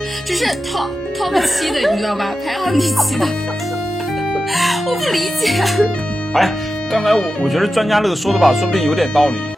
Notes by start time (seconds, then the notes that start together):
Already playing: C#2 G#4 D#5
0.44 D#5
0.50 C#4 F4 C#5
1.05 F#4 G#4
1.60 F4 G#4
2.13 C#4 G#4 C#5
2.64 G#2 C4 C5
3.13 D#3 D#4 D#5
3.60 D#4 F4 F5
4.07 D#3 G4 G5
4.53 F3 F5
4.57 F4
4.99 D#3 D#4 D#5
5.47 G#2 F4 F5
5.95 D#3 D#4 D#5
6.42 D#4 D#5
6.90 D#3
7.35 F3 C#4 C#5
7.82 D#3
8.26 G#2 F4 F5
8.71 D#3 D#4 D#5
9.17 D#4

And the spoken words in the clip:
只是 top top 七的，你知道吧？排行第七的，我不理解。哎，刚才我我觉得专家那个说的吧，说不定有点道理。